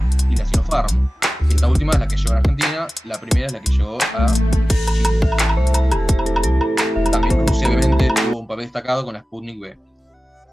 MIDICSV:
0, 0, Header, 1, 6, 480
1, 0, Start_track
1, 0, Tempo, 346821
1, 746, Time_signature, 4, 2, 24, 8
1, 11534, End_track
2, 0, Start_track
2, 0, Title_t, "Synth bell"
2, 0, Program_c, 0, 98
2, 6506, Note_on_c, 0, 69, 97
2, 6726, Note_off_c, 0, 69, 0
2, 6747, Note_on_c, 0, 69, 68
2, 6803, Control_c, 0, 64, 127
2, 6966, Note_off_c, 0, 69, 0
2, 6985, Note_on_c, 0, 69, 72
2, 7205, Note_off_c, 0, 69, 0
2, 7226, Note_on_c, 0, 76, 73
2, 7446, Note_off_c, 0, 76, 0
2, 7467, Note_on_c, 0, 81, 74
2, 7696, Note_off_c, 0, 81, 0
2, 7707, Note_on_c, 0, 72, 70
2, 7926, Note_off_c, 0, 72, 0
2, 7947, Note_on_c, 0, 81, 73
2, 8098, Note_off_c, 0, 81, 0
2, 8187, Note_on_c, 0, 67, 75
2, 8417, Note_off_c, 0, 67, 0
2, 8427, Note_on_c, 0, 81, 78
2, 8578, Note_off_c, 0, 81, 0
2, 8667, Note_on_c, 0, 69, 72
2, 8886, Note_off_c, 0, 69, 0
2, 8907, Note_on_c, 0, 69, 94
2, 9126, Note_off_c, 0, 69, 0
2, 9147, Note_on_c, 0, 69, 74
2, 9366, Note_off_c, 0, 69, 0
2, 9387, Note_on_c, 0, 69, 75
2, 9606, Note_off_c, 0, 69, 0
2, 9628, Note_on_c, 0, 76, 74
2, 9847, Note_off_c, 0, 76, 0
2, 9867, Note_on_c, 0, 81, 71
2, 10096, Note_off_c, 0, 81, 0
2, 10108, Note_on_c, 0, 72, 72
2, 10327, Note_off_c, 0, 72, 0
2, 10347, Note_on_c, 0, 81, 77
2, 10498, Note_off_c, 0, 81, 0
2, 10587, Note_on_c, 0, 67, 73
2, 10817, Note_off_c, 0, 67, 0
2, 10826, Note_on_c, 0, 81, 73
2, 10978, Note_off_c, 0, 81, 0
2, 11067, Note_on_c, 0, 69, 76
2, 11286, Note_off_c, 0, 69, 0
2, 11305, Note_on_c, 0, 69, 92
2, 11525, Note_off_c, 0, 69, 0
2, 11534, End_track
3, 0, Start_track
3, 0, Title_t, "Analog synth pad"
3, 0, Program_c, 1, 89
3, 6507, Note_on_c, 1, 57, 68
3, 6902, Note_on_c, 1, 60, 70
3, 6914, Note_on_c, 1, 64, 76
3, 7645, Note_on_c, 1, 72, 72
3, 11534, Note_off_c, 1, 57, 0
3, 11534, Note_off_c, 1, 60, 0
3, 11534, Note_off_c, 1, 64, 0
3, 11534, Note_off_c, 1, 72, 0
3, 11534, End_track
4, 0, Start_track
4, 0, Title_t, "Sub bass"
4, 0, Program_c, 2, 38
4, 24, Note_on_c, 2, 36, 91
4, 504, Note_on_c, 2, 26, 77
4, 525, Note_off_c, 2, 36, 0
4, 1225, Note_on_c, 2, 36, 88
4, 1246, Note_off_c, 2, 26, 0
4, 1449, Note_off_c, 2, 36, 0
4, 1945, Note_on_c, 2, 38, 86
4, 2412, Note_off_c, 2, 38, 0
4, 2425, Note_on_c, 2, 31, 78
4, 3144, Note_on_c, 2, 36, 88
4, 3165, Note_off_c, 2, 31, 0
4, 3369, Note_off_c, 2, 36, 0
4, 5064, Note_on_c, 2, 36, 88
4, 5289, Note_off_c, 2, 36, 0
4, 5786, Note_on_c, 2, 36, 73
4, 5922, Note_on_c, 2, 33, 76
4, 5943, Note_off_c, 2, 36, 0
4, 6493, Note_off_c, 2, 33, 0
4, 6504, Note_on_c, 2, 33, 98
4, 7706, Note_on_c, 2, 36, 92
4, 7727, Note_off_c, 2, 33, 0
4, 8186, Note_on_c, 2, 28, 79
4, 8207, Note_off_c, 2, 36, 0
4, 8907, Note_on_c, 2, 36, 86
4, 8927, Note_off_c, 2, 28, 0
4, 9130, Note_off_c, 2, 36, 0
4, 9627, Note_on_c, 2, 28, 90
4, 10094, Note_off_c, 2, 28, 0
4, 10105, Note_on_c, 2, 33, 80
4, 10828, Note_on_c, 2, 36, 88
4, 10848, Note_off_c, 2, 33, 0
4, 11051, Note_off_c, 2, 36, 0
4, 11534, End_track
5, 0, Start_track
5, 0, Title_t, "Swell"
5, 0, Program_c, 3, 103
5, 5546, Note_on_c, 3, 60, 57
5, 6506, Note_off_c, 3, 60, 0
5, 11534, End_track
6, 0, Start_track
6, 0, Title_t, "Drums"
6, 162, Note_on_c, 9, 42, 34
6, 265, Note_off_c, 9, 42, 0
6, 265, Note_on_c, 9, 42, 57
6, 403, Note_off_c, 9, 42, 0
6, 504, Note_on_c, 9, 42, 32
6, 643, Note_off_c, 9, 42, 0
6, 743, Note_on_c, 9, 42, 69
6, 744, Note_on_c, 9, 36, 115
6, 882, Note_off_c, 9, 42, 0
6, 883, Note_off_c, 9, 36, 0
6, 985, Note_on_c, 9, 42, 33
6, 1123, Note_off_c, 9, 42, 0
6, 1224, Note_on_c, 9, 42, 58
6, 1363, Note_off_c, 9, 42, 0
6, 1704, Note_on_c, 9, 39, 102
6, 1704, Note_on_c, 9, 42, 68
6, 1843, Note_off_c, 9, 39, 0
6, 1843, Note_off_c, 9, 42, 0
6, 2082, Note_on_c, 9, 42, 31
6, 2186, Note_off_c, 9, 42, 0
6, 2186, Note_on_c, 9, 42, 58
6, 2324, Note_off_c, 9, 42, 0
6, 2424, Note_on_c, 9, 36, 54
6, 2426, Note_on_c, 9, 42, 33
6, 2563, Note_off_c, 9, 36, 0
6, 2564, Note_off_c, 9, 42, 0
6, 2663, Note_on_c, 9, 42, 73
6, 2665, Note_on_c, 9, 36, 112
6, 2801, Note_off_c, 9, 42, 0
6, 2803, Note_off_c, 9, 36, 0
6, 2903, Note_on_c, 9, 42, 33
6, 3041, Note_off_c, 9, 42, 0
6, 3144, Note_on_c, 9, 42, 60
6, 3282, Note_off_c, 9, 42, 0
6, 3385, Note_on_c, 9, 36, 94
6, 3523, Note_off_c, 9, 36, 0
6, 3624, Note_on_c, 9, 39, 102
6, 3624, Note_on_c, 9, 42, 69
6, 3762, Note_off_c, 9, 39, 0
6, 3762, Note_off_c, 9, 42, 0
6, 4003, Note_on_c, 9, 42, 34
6, 4105, Note_off_c, 9, 42, 0
6, 4105, Note_on_c, 9, 42, 60
6, 4243, Note_off_c, 9, 42, 0
6, 4345, Note_on_c, 9, 42, 33
6, 4484, Note_off_c, 9, 42, 0
6, 4584, Note_on_c, 9, 42, 74
6, 4585, Note_on_c, 9, 36, 117
6, 4723, Note_off_c, 9, 42, 0
6, 4724, Note_off_c, 9, 36, 0
6, 4825, Note_on_c, 9, 42, 37
6, 4964, Note_off_c, 9, 42, 0
6, 5066, Note_on_c, 9, 42, 63
6, 5204, Note_off_c, 9, 42, 0
6, 5546, Note_on_c, 9, 39, 103
6, 5546, Note_on_c, 9, 42, 73
6, 5685, Note_off_c, 9, 39, 0
6, 5685, Note_off_c, 9, 42, 0
6, 5923, Note_on_c, 9, 42, 33
6, 5946, Note_off_c, 9, 42, 0
6, 5946, Note_on_c, 9, 42, 28
6, 5990, Note_off_c, 9, 42, 0
6, 5990, Note_on_c, 9, 42, 23
6, 6025, Note_off_c, 9, 42, 0
6, 6025, Note_on_c, 9, 42, 62
6, 6163, Note_off_c, 9, 42, 0
6, 6263, Note_on_c, 9, 42, 34
6, 6265, Note_on_c, 9, 36, 55
6, 6402, Note_off_c, 9, 42, 0
6, 6403, Note_off_c, 9, 36, 0
6, 6504, Note_on_c, 9, 42, 76
6, 6504, Note_on_c, 9, 49, 73
6, 6505, Note_on_c, 9, 36, 117
6, 6643, Note_off_c, 9, 36, 0
6, 6643, Note_off_c, 9, 42, 0
6, 6643, Note_off_c, 9, 49, 0
6, 6746, Note_on_c, 9, 42, 37
6, 6746, Note_on_c, 9, 77, 52
6, 6884, Note_off_c, 9, 42, 0
6, 6884, Note_off_c, 9, 77, 0
6, 6985, Note_on_c, 9, 42, 65
6, 6985, Note_on_c, 9, 77, 77
6, 7123, Note_off_c, 9, 42, 0
6, 7123, Note_off_c, 9, 77, 0
6, 7225, Note_on_c, 9, 36, 96
6, 7363, Note_off_c, 9, 36, 0
6, 7363, Note_on_c, 9, 77, 52
6, 7465, Note_on_c, 9, 39, 103
6, 7465, Note_on_c, 9, 42, 76
6, 7501, Note_off_c, 9, 77, 0
6, 7603, Note_off_c, 9, 39, 0
6, 7603, Note_off_c, 9, 42, 0
6, 7603, Note_on_c, 9, 77, 77
6, 7741, Note_off_c, 9, 77, 0
6, 7844, Note_on_c, 9, 42, 37
6, 7948, Note_off_c, 9, 42, 0
6, 7948, Note_on_c, 9, 42, 62
6, 7948, Note_on_c, 9, 77, 51
6, 8086, Note_off_c, 9, 42, 0
6, 8086, Note_off_c, 9, 77, 0
6, 8186, Note_on_c, 9, 42, 36
6, 8186, Note_on_c, 9, 77, 73
6, 8325, Note_off_c, 9, 42, 0
6, 8325, Note_off_c, 9, 77, 0
6, 8426, Note_on_c, 9, 36, 127
6, 8426, Note_on_c, 9, 42, 81
6, 8564, Note_off_c, 9, 36, 0
6, 8565, Note_off_c, 9, 42, 0
6, 8565, Note_on_c, 9, 77, 51
6, 8668, Note_on_c, 9, 42, 36
6, 8704, Note_off_c, 9, 77, 0
6, 8803, Note_on_c, 9, 77, 81
6, 8806, Note_off_c, 9, 42, 0
6, 8906, Note_on_c, 9, 42, 65
6, 8942, Note_off_c, 9, 77, 0
6, 9044, Note_off_c, 9, 42, 0
6, 9147, Note_on_c, 9, 77, 51
6, 9285, Note_off_c, 9, 77, 0
6, 9388, Note_on_c, 9, 39, 111
6, 9388, Note_on_c, 9, 42, 76
6, 9388, Note_on_c, 9, 77, 72
6, 9526, Note_off_c, 9, 39, 0
6, 9526, Note_off_c, 9, 42, 0
6, 9526, Note_off_c, 9, 77, 0
6, 9766, Note_on_c, 9, 42, 36
6, 9766, Note_on_c, 9, 77, 52
6, 9867, Note_off_c, 9, 42, 0
6, 9867, Note_on_c, 9, 42, 65
6, 9904, Note_off_c, 9, 77, 0
6, 10005, Note_off_c, 9, 42, 0
6, 10005, Note_on_c, 9, 77, 73
6, 10106, Note_on_c, 9, 36, 57
6, 10107, Note_on_c, 9, 42, 35
6, 10143, Note_off_c, 9, 77, 0
6, 10244, Note_off_c, 9, 36, 0
6, 10246, Note_off_c, 9, 42, 0
6, 10346, Note_on_c, 9, 36, 127
6, 10346, Note_on_c, 9, 42, 76
6, 10346, Note_on_c, 9, 77, 49
6, 10484, Note_off_c, 9, 36, 0
6, 10485, Note_off_c, 9, 42, 0
6, 10485, Note_off_c, 9, 77, 0
6, 10587, Note_on_c, 9, 42, 37
6, 10587, Note_on_c, 9, 77, 75
6, 10725, Note_off_c, 9, 42, 0
6, 10725, Note_off_c, 9, 77, 0
6, 10826, Note_on_c, 9, 42, 67
6, 10964, Note_off_c, 9, 42, 0
6, 10964, Note_on_c, 9, 77, 48
6, 11065, Note_on_c, 9, 36, 104
6, 11103, Note_off_c, 9, 77, 0
6, 11204, Note_off_c, 9, 36, 0
6, 11204, Note_on_c, 9, 77, 72
6, 11306, Note_on_c, 9, 39, 116
6, 11306, Note_on_c, 9, 42, 76
6, 11342, Note_off_c, 9, 77, 0
6, 11444, Note_off_c, 9, 39, 0
6, 11444, Note_off_c, 9, 42, 0
6, 11534, End_track
0, 0, End_of_file